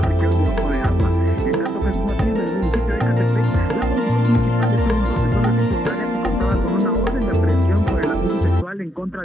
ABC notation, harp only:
X:1
M:4/4
L:1/16
Q:"Swing 16ths" 1/4=111
K:Bblyd
V:1 name="Harp"
z E z e z G z E z e z E E A z A | z B z F z f z B z F z f z B z F | z f z B z F z f z B z F z f z B | z E z e z G z E z e z G z E z e |]